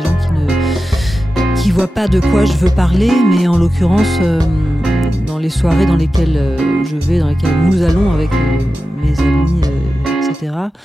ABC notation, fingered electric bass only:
X:1
M:4/4
L:1/16
Q:"Swing 16ths" 1/4=69
K:Fm
V:1 name="Fingered electric bass" clef=bass
F,,,4 A,,,2 B,,,2 z C,, D,,2 C,,2 z2 | F,,,4 A,,,2 B,,,2 z C,, D,,2 C,,2 z2 | F,,,4 A,,,2 B,,,2 z C,, D,,2 C,,2 z2 |]